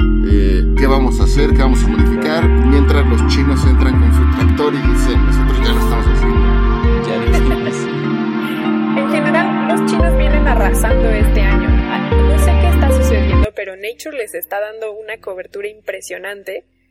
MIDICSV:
0, 0, Header, 1, 5, 480
1, 0, Start_track
1, 0, Key_signature, -2, "minor"
1, 0, Tempo, 606061
1, 237, Time_signature, 4, 2, 24, 8
1, 10648, End_track
2, 0, Start_track
2, 0, Title_t, "Soft synth lead"
2, 0, Program_c, 0, 80
2, 7917, Note_on_c, 0, 72, 99
2, 8110, Note_off_c, 0, 72, 0
2, 8292, Note_on_c, 0, 70, 72
2, 8485, Note_off_c, 0, 70, 0
2, 8635, Note_on_c, 0, 72, 87
2, 8829, Note_off_c, 0, 72, 0
2, 9596, Note_on_c, 0, 70, 87
2, 9705, Note_off_c, 0, 70, 0
2, 9836, Note_on_c, 0, 74, 91
2, 10030, Note_off_c, 0, 74, 0
2, 10212, Note_on_c, 0, 72, 79
2, 10405, Note_off_c, 0, 72, 0
2, 10557, Note_on_c, 0, 72, 86
2, 10648, Note_off_c, 0, 72, 0
2, 10648, End_track
3, 0, Start_track
3, 0, Title_t, "Marimba"
3, 0, Program_c, 1, 12
3, 0, Note_on_c, 1, 57, 84
3, 0, Note_on_c, 1, 63, 80
3, 2, Note_on_c, 1, 65, 93
3, 103, Note_off_c, 1, 57, 0
3, 105, Note_off_c, 1, 63, 0
3, 107, Note_off_c, 1, 65, 0
3, 474, Note_on_c, 1, 65, 81
3, 481, Note_on_c, 1, 67, 91
3, 529, Note_off_c, 1, 65, 0
3, 533, Note_off_c, 1, 67, 0
3, 608, Note_on_c, 1, 58, 75
3, 611, Note_on_c, 1, 65, 68
3, 615, Note_on_c, 1, 67, 89
3, 694, Note_off_c, 1, 58, 0
3, 695, Note_off_c, 1, 65, 0
3, 697, Note_off_c, 1, 67, 0
3, 955, Note_on_c, 1, 65, 84
3, 961, Note_on_c, 1, 67, 87
3, 1010, Note_off_c, 1, 65, 0
3, 1013, Note_off_c, 1, 67, 0
3, 1089, Note_on_c, 1, 58, 77
3, 1092, Note_on_c, 1, 65, 71
3, 1096, Note_on_c, 1, 67, 86
3, 1174, Note_off_c, 1, 58, 0
3, 1176, Note_off_c, 1, 65, 0
3, 1178, Note_off_c, 1, 67, 0
3, 1435, Note_on_c, 1, 65, 85
3, 1442, Note_on_c, 1, 67, 94
3, 1489, Note_off_c, 1, 65, 0
3, 1493, Note_off_c, 1, 67, 0
3, 1569, Note_on_c, 1, 58, 78
3, 1573, Note_on_c, 1, 65, 71
3, 1576, Note_on_c, 1, 67, 89
3, 1654, Note_off_c, 1, 58, 0
3, 1656, Note_off_c, 1, 65, 0
3, 1658, Note_off_c, 1, 67, 0
3, 1913, Note_on_c, 1, 58, 84
3, 1917, Note_on_c, 1, 65, 80
3, 1921, Note_on_c, 1, 67, 96
3, 2023, Note_off_c, 1, 58, 0
3, 2024, Note_off_c, 1, 65, 0
3, 2026, Note_off_c, 1, 67, 0
3, 2394, Note_on_c, 1, 62, 82
3, 2401, Note_on_c, 1, 65, 88
3, 2449, Note_off_c, 1, 62, 0
3, 2453, Note_off_c, 1, 65, 0
3, 2528, Note_on_c, 1, 60, 76
3, 2531, Note_on_c, 1, 62, 70
3, 2537, Note_on_c, 1, 65, 91
3, 2614, Note_off_c, 1, 60, 0
3, 2616, Note_off_c, 1, 62, 0
3, 2618, Note_off_c, 1, 65, 0
3, 2876, Note_on_c, 1, 62, 86
3, 2882, Note_on_c, 1, 65, 91
3, 2930, Note_off_c, 1, 62, 0
3, 2933, Note_off_c, 1, 65, 0
3, 3010, Note_on_c, 1, 60, 83
3, 3013, Note_on_c, 1, 62, 76
3, 3016, Note_on_c, 1, 65, 87
3, 3095, Note_off_c, 1, 60, 0
3, 3097, Note_off_c, 1, 62, 0
3, 3098, Note_off_c, 1, 65, 0
3, 3356, Note_on_c, 1, 62, 88
3, 3363, Note_on_c, 1, 65, 95
3, 3410, Note_off_c, 1, 62, 0
3, 3413, Note_off_c, 1, 65, 0
3, 3491, Note_on_c, 1, 60, 79
3, 3494, Note_on_c, 1, 62, 74
3, 3498, Note_on_c, 1, 65, 86
3, 3575, Note_off_c, 1, 60, 0
3, 3577, Note_off_c, 1, 62, 0
3, 3579, Note_off_c, 1, 65, 0
3, 3835, Note_on_c, 1, 60, 86
3, 3840, Note_on_c, 1, 62, 78
3, 3843, Note_on_c, 1, 65, 92
3, 3943, Note_off_c, 1, 60, 0
3, 3946, Note_off_c, 1, 62, 0
3, 3947, Note_off_c, 1, 65, 0
3, 4315, Note_on_c, 1, 65, 81
3, 4322, Note_on_c, 1, 67, 93
3, 4369, Note_off_c, 1, 65, 0
3, 4373, Note_off_c, 1, 67, 0
3, 4446, Note_on_c, 1, 58, 81
3, 4450, Note_on_c, 1, 65, 76
3, 4453, Note_on_c, 1, 69, 88
3, 4533, Note_off_c, 1, 58, 0
3, 4535, Note_off_c, 1, 65, 0
3, 4537, Note_off_c, 1, 69, 0
3, 4792, Note_on_c, 1, 65, 85
3, 4798, Note_on_c, 1, 67, 90
3, 4848, Note_off_c, 1, 65, 0
3, 4851, Note_off_c, 1, 67, 0
3, 4926, Note_on_c, 1, 58, 81
3, 4931, Note_on_c, 1, 65, 75
3, 4934, Note_on_c, 1, 67, 88
3, 5013, Note_off_c, 1, 58, 0
3, 5015, Note_off_c, 1, 65, 0
3, 5017, Note_off_c, 1, 67, 0
3, 5274, Note_on_c, 1, 65, 83
3, 5280, Note_on_c, 1, 69, 95
3, 5329, Note_off_c, 1, 65, 0
3, 5332, Note_off_c, 1, 69, 0
3, 5409, Note_on_c, 1, 58, 79
3, 5412, Note_on_c, 1, 65, 70
3, 5416, Note_on_c, 1, 70, 93
3, 5495, Note_off_c, 1, 58, 0
3, 5496, Note_off_c, 1, 65, 0
3, 5498, Note_off_c, 1, 70, 0
3, 5753, Note_on_c, 1, 58, 86
3, 5756, Note_on_c, 1, 65, 74
3, 5761, Note_on_c, 1, 67, 98
3, 5862, Note_off_c, 1, 58, 0
3, 5864, Note_off_c, 1, 65, 0
3, 5866, Note_off_c, 1, 67, 0
3, 6232, Note_on_c, 1, 63, 86
3, 6239, Note_on_c, 1, 65, 94
3, 6288, Note_off_c, 1, 63, 0
3, 6291, Note_off_c, 1, 65, 0
3, 6366, Note_on_c, 1, 57, 80
3, 6370, Note_on_c, 1, 63, 72
3, 6373, Note_on_c, 1, 65, 91
3, 6453, Note_off_c, 1, 57, 0
3, 6455, Note_off_c, 1, 63, 0
3, 6457, Note_off_c, 1, 65, 0
3, 6714, Note_on_c, 1, 63, 85
3, 6721, Note_on_c, 1, 65, 95
3, 6769, Note_off_c, 1, 63, 0
3, 6772, Note_off_c, 1, 65, 0
3, 6849, Note_on_c, 1, 57, 86
3, 6853, Note_on_c, 1, 63, 76
3, 6855, Note_on_c, 1, 65, 91
3, 6934, Note_off_c, 1, 57, 0
3, 6936, Note_off_c, 1, 63, 0
3, 6938, Note_off_c, 1, 65, 0
3, 7195, Note_on_c, 1, 63, 88
3, 7198, Note_on_c, 1, 74, 73
3, 7201, Note_on_c, 1, 65, 93
3, 7249, Note_off_c, 1, 63, 0
3, 7253, Note_off_c, 1, 65, 0
3, 7323, Note_off_c, 1, 74, 0
3, 7329, Note_on_c, 1, 57, 83
3, 7332, Note_on_c, 1, 63, 71
3, 7333, Note_on_c, 1, 77, 73
3, 7336, Note_on_c, 1, 65, 91
3, 7414, Note_off_c, 1, 57, 0
3, 7416, Note_off_c, 1, 63, 0
3, 7418, Note_off_c, 1, 65, 0
3, 7430, Note_off_c, 1, 77, 0
3, 7438, Note_on_c, 1, 79, 79
3, 7660, Note_off_c, 1, 79, 0
3, 7677, Note_on_c, 1, 57, 85
3, 7680, Note_on_c, 1, 63, 79
3, 7680, Note_on_c, 1, 81, 71
3, 7684, Note_on_c, 1, 67, 94
3, 7784, Note_off_c, 1, 57, 0
3, 7786, Note_off_c, 1, 63, 0
3, 7788, Note_off_c, 1, 67, 0
3, 7902, Note_off_c, 1, 81, 0
3, 8155, Note_on_c, 1, 55, 75
3, 8158, Note_on_c, 1, 58, 67
3, 8160, Note_on_c, 1, 62, 68
3, 8163, Note_on_c, 1, 65, 79
3, 8263, Note_off_c, 1, 55, 0
3, 8265, Note_off_c, 1, 58, 0
3, 8266, Note_off_c, 1, 62, 0
3, 8267, Note_off_c, 1, 65, 0
3, 8635, Note_on_c, 1, 55, 74
3, 8637, Note_on_c, 1, 58, 67
3, 8639, Note_on_c, 1, 62, 67
3, 8642, Note_on_c, 1, 65, 87
3, 8743, Note_off_c, 1, 55, 0
3, 8744, Note_off_c, 1, 58, 0
3, 8745, Note_off_c, 1, 62, 0
3, 8747, Note_off_c, 1, 65, 0
3, 9115, Note_on_c, 1, 55, 89
3, 9117, Note_on_c, 1, 58, 84
3, 9120, Note_on_c, 1, 62, 83
3, 9122, Note_on_c, 1, 65, 103
3, 9223, Note_off_c, 1, 55, 0
3, 9224, Note_off_c, 1, 58, 0
3, 9226, Note_off_c, 1, 62, 0
3, 9227, Note_off_c, 1, 65, 0
3, 9595, Note_on_c, 1, 55, 74
3, 9598, Note_on_c, 1, 58, 72
3, 9600, Note_on_c, 1, 62, 67
3, 9601, Note_on_c, 1, 67, 85
3, 9703, Note_off_c, 1, 55, 0
3, 9705, Note_off_c, 1, 58, 0
3, 9706, Note_off_c, 1, 62, 0
3, 9706, Note_off_c, 1, 67, 0
3, 10072, Note_on_c, 1, 57, 75
3, 10076, Note_on_c, 1, 60, 69
3, 10077, Note_on_c, 1, 62, 71
3, 10080, Note_on_c, 1, 65, 81
3, 10182, Note_off_c, 1, 57, 0
3, 10184, Note_off_c, 1, 60, 0
3, 10184, Note_off_c, 1, 62, 0
3, 10186, Note_off_c, 1, 65, 0
3, 10554, Note_on_c, 1, 57, 76
3, 10557, Note_on_c, 1, 60, 69
3, 10559, Note_on_c, 1, 62, 73
3, 10561, Note_on_c, 1, 65, 84
3, 10648, Note_off_c, 1, 57, 0
3, 10648, Note_off_c, 1, 60, 0
3, 10648, Note_off_c, 1, 62, 0
3, 10648, Note_off_c, 1, 65, 0
3, 10648, End_track
4, 0, Start_track
4, 0, Title_t, "Ambient pad"
4, 0, Program_c, 2, 92
4, 236, Note_on_c, 2, 55, 77
4, 236, Note_on_c, 2, 58, 77
4, 237, Note_on_c, 2, 50, 82
4, 237, Note_on_c, 2, 65, 94
4, 2137, Note_off_c, 2, 55, 0
4, 2137, Note_off_c, 2, 58, 0
4, 2154, Note_on_c, 2, 60, 79
4, 2156, Note_on_c, 2, 57, 75
4, 4056, Note_off_c, 2, 60, 0
4, 4057, Note_off_c, 2, 57, 0
4, 4077, Note_on_c, 2, 55, 79
4, 4077, Note_on_c, 2, 58, 77
4, 5965, Note_off_c, 2, 50, 0
4, 5977, Note_off_c, 2, 55, 0
4, 5978, Note_off_c, 2, 58, 0
4, 5995, Note_on_c, 2, 57, 77
4, 5996, Note_on_c, 2, 51, 87
4, 5996, Note_on_c, 2, 60, 76
4, 7885, Note_off_c, 2, 65, 0
4, 7897, Note_off_c, 2, 51, 0
4, 7897, Note_off_c, 2, 57, 0
4, 7897, Note_off_c, 2, 60, 0
4, 7916, Note_on_c, 2, 50, 84
4, 7916, Note_on_c, 2, 58, 75
4, 7917, Note_on_c, 2, 55, 81
4, 7917, Note_on_c, 2, 65, 95
4, 9817, Note_off_c, 2, 50, 0
4, 9817, Note_off_c, 2, 58, 0
4, 9818, Note_off_c, 2, 55, 0
4, 9838, Note_on_c, 2, 57, 80
4, 9838, Note_on_c, 2, 60, 76
4, 9839, Note_on_c, 2, 50, 83
4, 10648, Note_off_c, 2, 50, 0
4, 10648, Note_off_c, 2, 57, 0
4, 10648, Note_off_c, 2, 60, 0
4, 10648, Note_off_c, 2, 65, 0
4, 10648, End_track
5, 0, Start_track
5, 0, Title_t, "808-style bass"
5, 0, Program_c, 3, 38
5, 0, Note_on_c, 3, 29, 90
5, 184, Note_off_c, 3, 29, 0
5, 237, Note_on_c, 3, 31, 107
5, 925, Note_off_c, 3, 31, 0
5, 958, Note_on_c, 3, 29, 97
5, 1145, Note_off_c, 3, 29, 0
5, 1197, Note_on_c, 3, 31, 103
5, 1489, Note_off_c, 3, 31, 0
5, 1569, Note_on_c, 3, 33, 96
5, 1653, Note_off_c, 3, 33, 0
5, 1918, Note_on_c, 3, 36, 92
5, 2156, Note_on_c, 3, 38, 105
5, 2168, Note_off_c, 3, 36, 0
5, 2845, Note_off_c, 3, 38, 0
5, 2876, Note_on_c, 3, 36, 95
5, 3064, Note_off_c, 3, 36, 0
5, 3116, Note_on_c, 3, 38, 110
5, 3409, Note_off_c, 3, 38, 0
5, 3490, Note_on_c, 3, 39, 98
5, 3573, Note_off_c, 3, 39, 0
5, 3834, Note_on_c, 3, 29, 98
5, 4023, Note_off_c, 3, 29, 0
5, 4076, Note_on_c, 3, 31, 102
5, 4764, Note_off_c, 3, 31, 0
5, 4796, Note_on_c, 3, 29, 94
5, 4984, Note_off_c, 3, 29, 0
5, 5035, Note_on_c, 3, 31, 103
5, 5328, Note_off_c, 3, 31, 0
5, 5410, Note_on_c, 3, 33, 91
5, 5493, Note_off_c, 3, 33, 0
5, 5756, Note_on_c, 3, 31, 87
5, 5944, Note_off_c, 3, 31, 0
5, 7915, Note_on_c, 3, 31, 106
5, 8604, Note_off_c, 3, 31, 0
5, 8634, Note_on_c, 3, 29, 94
5, 8823, Note_off_c, 3, 29, 0
5, 8874, Note_on_c, 3, 31, 104
5, 9168, Note_off_c, 3, 31, 0
5, 9249, Note_on_c, 3, 33, 97
5, 9332, Note_off_c, 3, 33, 0
5, 9594, Note_on_c, 3, 36, 91
5, 9835, Note_on_c, 3, 38, 113
5, 9847, Note_off_c, 3, 36, 0
5, 10524, Note_off_c, 3, 38, 0
5, 10555, Note_on_c, 3, 36, 96
5, 10648, Note_off_c, 3, 36, 0
5, 10648, End_track
0, 0, End_of_file